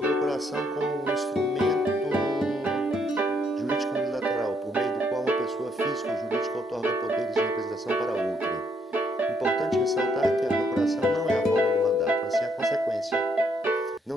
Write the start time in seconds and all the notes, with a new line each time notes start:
Already playing: F#4
0.02 D4 F#4 A4 C5
0.54 D4 F#4 A4 C5
0.81 D4 F#4 A4
1.06 D4 G4 B4 D5
1.36 F#4
1.59 D4 F#4 G4 B4 D5
1.85 D4 G4 D5
2.11 D4 E4 G4 B4 D5
2.41 D4
2.64 D4 G4 B4 D5
2.91 D4 E4 D5
3.08 D4
3.17 D4 G4 B4 D5
3.69 D4 G4 B4 D5
3.95 D4 G4 D5
4.22 D4 G4 B4 D5
4.74 D4 G4 B4 D5
5.00 D4 G4 D5
5.27 E4 F#4 A4 D5
5.79 E4 F#4 A4 D5
6.04 E4 F#4 D5
6.31 E4 F#4 A4 D5
6.83 E4 F#4 A4 D5
7.09 E4 F#4 D5
7.36 E4 F#4 A4 D5
7.88 E4 F#4 A4 D5
8.15 E4 F#4 D5
8.40 E4 F#4 A4 D5
8.93 E4 F#4 A4 D5
9.19 E4 F#4 D5
9.45 E4 G4 B4 E5
9.72 F#4
9.97 E4 G4 B4 E5
10.23 E4 G4 B4 E5
10.49 E4 G4 B4 E5
10.76 D4
11.02 E4 G4 B4 E5
11.28 E4 A4 B4 E5
11.45 B4
11.56 E4 G4 B4 E5
12.07 E4 G4 B4 E5
12.33 E4 B4 E5
12.60 E4 G4 B4 E5
13.12 E4 G4 B4 E5
13.37 E4 B4 E5
13.64 F#4 A4 B4 D5